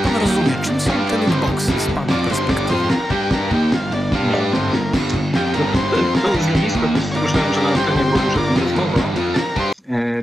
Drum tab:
CC |--------|--------|--------|x-------|
RD |xxxxxxxx|xxxxxxxx|xxxx----|-xxxxxxx|
SD |o-o-o-o-|o-o-o-o-|o-o-o-oo|o-o-o-o-|
BD |oo--o--o|oo--o--o|oo--o---|oo--o--o|

CC |--------|--------|
RD |xxxxxxxx|xxxxxxxx|
SD |o-o-o-o-|o-o-o-o-|
BD |oo--o--o|oo--o--o|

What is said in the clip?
pan rozumie, czym są te lootboxy z pana perspektywy? Mm. No to, to, zjawisko, tu słyszałem, że na antenie była już o tym rozmowa, e,